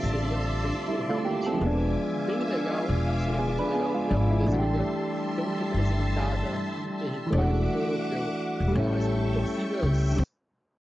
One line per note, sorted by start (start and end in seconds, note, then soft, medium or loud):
0.00 0.70 A1 medium
0.00 1.57 D3 medium
0.00 0.84 G3 medium
0.00 1.10 A3 medium
0.00 0.86 C4 medium
0.00 0.88 F4 medium
0.00 1.57 D5 medium
0.00 1.57 E5 medium
0.00 1.55 A5 medium
0.00 1.57 C6 medium
0.88 1.08 G3 soft
0.88 1.08 E4 medium
1.09 1.24 A3 medium
1.09 1.24 F4 medium
1.25 1.44 A#3 medium
1.25 1.44 G4 medium
1.46 1.80 C4 medium
1.46 1.79 A4 medium
1.54 3.32 F3 medium
1.54 3.34 G#3 medium
1.59 1.94 E1 medium
1.59 3.36 B3 medium
1.59 4.43 F4 medium
1.59 4.43 E5 medium
1.59 4.42 G#5 medium
1.59 4.43 D6 medium
1.66 3.38 D4 medium
2.89 3.56 E1 medium
3.38 3.58 B3 soft
3.38 3.58 G#4 medium
3.59 3.73 D4 medium
3.59 3.73 B4 medium
3.74 3.94 B3 medium
3.74 3.94 G#4 medium
3.94 4.09 G#3 medium
3.94 4.09 F4 medium
4.10 4.44 G#1 medium
4.10 4.30 F3 soft
4.10 4.30 D4 medium
4.31 4.65 G#3 soft
4.31 4.65 E4 medium
4.40 7.25 E3 medium
4.40 7.27 A3 medium
4.46 4.80 A1 medium
4.46 8.70 G3 medium
4.46 7.29 D4 medium
4.46 7.29 E5 medium
4.46 7.29 A5 medium
4.46 7.28 C6 medium
4.52 4.56 F#4 medium
4.59 7.34 G4 medium
5.75 6.42 G1 medium
7.26 8.69 E3 medium
7.31 7.66 E1 loud
7.31 8.71 A3 medium
7.31 8.73 D4 medium
7.31 8.73 E5 medium
7.31 8.73 F#5 medium
7.31 8.73 D6 medium
7.38 8.75 F#4 medium
8.60 8.74 E1 medium
8.68 10.11 G3 medium
8.68 10.13 A3 medium
8.75 9.42 A1 loud
8.75 10.15 C#4 medium
8.75 10.16 A4 medium
8.75 10.24 E5 medium
8.75 10.24 G5 medium
8.75 10.16 C#6 medium
8.79 10.17 E4 medium
9.83 10.16 C#2 medium
10.12 10.24 D3 medium
10.16 10.24 D2 loud
10.16 10.24 F3 medium
10.16 10.24 G3 medium
10.16 10.24 C4 medium
10.16 10.24 C6 medium